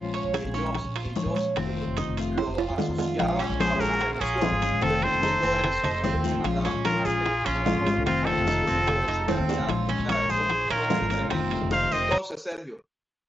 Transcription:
Already playing: A#1 F3 G#3 C#4 F4
0.13 C#5, high bongo, high conga, high timbale
0.24 A#1
0.34 G#4, high bongo, high conga, high timbale, short guiro
0.44 A#1
0.54 G#3 C#4 F4, high conga, short guiro
0.74 muted steel-string acoustic guitar stroke, high bongo, high conga, high timbale, long guiro
0.84 A#1
0.96 F4, high bongo, high conga, high timbale
1.05 A#2
1.16 F3 G#3 C#4 F4 C#5, high bongo, low bongo, high conga, short guiro
1.25 A#2
1.36 high bongo, high conga, high timbale, short guiro
1.56 F1 C3 D#3 A3 C4 F4, high bongo, high conga, high timbale, long guiro
1.77 high bongo, high conga
1.88 F1
1.97 D#4, high bongo, high conga, high timbale, short guiro
2.07 F1
2.17 D#3 A3 C4 F4, high conga, high timbale, short guiro
2.38 C5, muted steel-string acoustic guitar stroke, high bongo, high conga, high timbale, long guiro
2.48 F1
2.58 F4, high bongo, high conga, high timbale
2.69 F2
2.78 D#3 A3 C4 F4, high bongo, low bongo, high conga, low timbale, short guiro
2.88 F2
2.98 F4, high bongo, high conga, low timbale, short guiro
3.18 A#1 F3 G#3 C#4 F4, high bongo, high timbale, long guiro
3.39 G#3 C#4 F4, high conga, high timbale
3.49 A#1
3.59 F3 G#3 C#4 F4 G#4 C5, high bongo, high conga, high timbale, short guiro
3.79 A#1 F#4 G#4 A#4, high bongo, high conga, short guiro
4.01 muted steel-string acoustic guitar stroke, high bongo, high conga, high timbale, long guiro
4.14 F#4 A#4
4.20 A#1 C#4 F4 G#4, high bongo, high conga, high timbale
4.41 F3 G#3 C#4 F4, high bongo, low bongo, high conga, low timbale, short guiro
4.51 G#1
4.61 G#3 C#4 F4, high bongo, high conga, high timbale, short guiro
4.72 A#1
4.81 F1 C3 D#3 A3 C4 F4 A4, high bongo, high timbale, long guiro
5.02 D#3 A3 C4 F4 A4 C5, high conga, high timbale
5.12 F1
5.23 D#3 A3 C4 D#4 F4, high bongo, high conga, short guiro
5.43 F1 C4, high bongo, high conga, short guiro
5.63 muted steel-string acoustic guitar stroke, high bongo, high conga, low conga, high timbale, long guiro
5.83 F1 D#4, high bongo, high conga, low conga, high timbale
6.03 D#3 A3 C4 F4, high bongo, low bongo, high conga, short guiro
6.14 D#2
6.23 D#3 A3 C4 F4, high bongo, short guiro
6.34 A1
6.44 A#1 F3 G#3 C#4 F4, high bongo, high conga, high timbale, long guiro
6.64 G#3 C#4 F4, high conga, high timbale
6.74 A#1
6.84 F3 G#3 C#4 F4 A#4, high bongo, high conga, high timbale, short guiro
7.04 A#1 F4 G#4, high bongo, short guiro
7.25 muted steel-string acoustic guitar stroke, high bongo, high conga, high timbale, long guiro
7.45 A#1 C#4 F4, high bongo, high conga, high timbale
7.65 F3 G#3 C#4 F4, high bongo, low bongo, high conga, low timbale, short guiro
7.76 G#1
7.85 G#3 C#4 F4, high bongo, high conga, high timbale, short guiro
7.97 C2
8.06 F1 C3 D#3 A3 C4 F4, high bongo, high conga, high timbale, long guiro
8.26 D#3 A3 C4 F4 A4, high conga, high timbale
8.38 F1
8.47 D#3 A3 C4 D#4 F4, high bongo, high conga, short guiro
8.67 F1 C4, high bongo, high conga, short guiro
8.88 muted steel-string acoustic guitar stroke, high bongo, high conga, low conga, high timbale, long guiro
9.08 F1 D#4, high bongo, high conga, high timbale
9.28 D#3 A3 C4 F4, high bongo, low bongo, high conga, high timbale, short guiro
9.38 D#2
9.48 D#3 A3 C4 F4, high bongo, low timbale, short guiro
9.58 F1
9.68 A#1 F3 G#3 C#4 F4, high bongo, high timbale, long guiro
9.89 G#3 C#4 F4, high conga, high timbale
9.99 A#1
10.09 F3 G#3 C#4 F4 A#4 C#5, high bongo, high conga, high timbale, short guiro
10.29 A#1 G#4 C5, high bongo, high conga, short guiro
10.50 muted steel-string acoustic guitar stroke, high bongo, high conga, high timbale, long guiro
10.69 A#1 C#4 F4 A#4, high bongo, high conga, high timbale
10.90 F3 G#3 C#4 F4, high bongo, low bongo, high conga, low timbale, short guiro
11.00 G#1
11.10 G#3 C#4 F4, high bongo, high conga, high timbale, short guiro
11.21 C2
11.30 F1 C3 D#3 A3 C4 F4, high bongo, high timbale, long guiro
11.51 D#3 A3 C4 F4, high conga, high timbale
11.61 F1
11.71 D#3 A3 D#4 C5 F5, high bongo, high conga, short guiro
11.91 F1 C4 C5 D#5, high bongo, high conga, short guiro
12.12 muted steel-string acoustic guitar stroke, high bongo, high conga, low conga, high timbale, long guiro

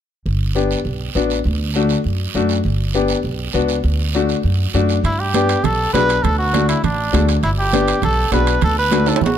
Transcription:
0.26 G1, long guiro
0.55 B3 D4 G4, short guiro
0.71 short guiro
0.85 B1, long guiro
1.15 A1 B3 D4 F#4, short guiro
1.30 short guiro
1.44 D2, long guiro
1.74 A3 D4 F#4, short guiro
1.89 short guiro
2.04 F#2, long guiro
2.35 F#2 A3 D4 F#4, short guiro
2.49 short guiro
2.64 G1, long guiro
2.94 B3 D4 G4, short guiro
3.08 short guiro
3.23 B1, long guiro
3.53 C#2 B3 D4 F#4, short guiro
3.68 short guiro
3.84 D2, long guiro
4.13 A3 D4 F#4, short guiro
4.29 short guiro
4.43 F#2, long guiro
4.74 F#2 A3 D4 F#4, short guiro
4.89 short guiro
5.04 G2 E4, high conga, high timbale, long guiro
5.20 G4
5.34 B3 D4 G4, high conga, high timbale, short guiro
5.49 high timbale, short guiro
5.64 B1 A4, high conga, low conga, high timbale, long guiro
5.93 B1 B3 D4 F#4 B4, high conga, high timbale, low timbale, short guiro
6.09 high timbale, short guiro
6.23 D2 A4, high conga, low conga, high timbale, long guiro
6.39 F#4
6.53 A3 D4 F#4, high conga, high timbale, short guiro
6.69 E4, high timbale, short guiro
6.84 A1 D4, high conga, low conga, high timbale, long guiro
7.13 D2 A3 D4 F#4, high conga, high timbale, low timbale, short guiro
7.28 high timbale, short guiro
7.43 G1 E4, high conga, high timbale, long guiro
7.59 G4
7.73 B3 D4 G4, high conga, high timbale, short guiro
7.88 high timbale, short guiro
8.02 B1 A4, high conga, low conga, high timbale, long guiro
8.32 B1 B3 D4 F#4 B4, high conga, high timbale, low timbale, short guiro
8.47 high timbale, short guiro
8.61 D2 A4, high conga, low conga, high timbale, long guiro
8.79 B4
8.91 A3 D4 F#4, high conga, high timbale, short guiro
9.06 A4, high timbale, short guiro
9.16 high timbale
9.21 A1 F#4, high conga, low conga, long guiro
9.26 low timbale

